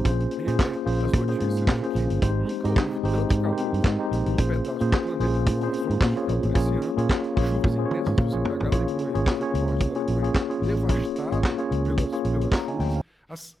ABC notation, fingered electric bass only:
X:1
M:4/4
L:1/16
Q:"Swing 16ths" 1/4=111
K:Bbdor
V:1 name="Fingered electric bass" clef=bass
B,,,2 z B,, z2 B,,,2 B,,2 A,,2 B,, z B,,, G,,, | A,,,2 z A,, z2 A,,,2 A,,2 z G,, A,, z B,,, =A,,, | B,,,2 z B,, z2 B,,,2 B,,2 z A,, B,, z B,,, =A,,, | B,,,2 z B,, z2 B,,,2 B,,2 z A,, B,, B,,, z =A,,, |
B,,, z2 A,,, z2 D,,3 z B,,,2 z2 =A,,,2 | B,,, z2 A,,, z2 D,,3 z B,,,2 z2 =D,,2 |]